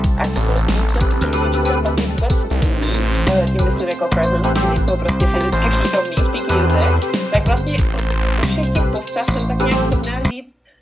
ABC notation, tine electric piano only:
X:1
M:4/4
L:1/16
Q:"Swing 16ths" 1/4=93
K:Am
V:1 name="Tine electric piano"
z6 [CGAB]2 [CGAB] [CGAB] [CGAB] [CGAB] z2 [CGAB] z | z6 [CGAB] z4 [CGAB] [CGAc] [CGAB] z2 | z6 [CGAB]2 [CGAB] [CGAB] [CGAB] [CGAB] z2 [CGAB] z | z6 [CGAB] z4 [CGAB] [CGAc] [CGAB] z2 |]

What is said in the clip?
ačkoliv spousta z těch rodičů tam vlastně vůbec není, uh, tím myslím jako present, že nejsou prostě fyzicky přítomní v té knize, tak vlastně u všech těch postav jsem tak nějak schopná říct,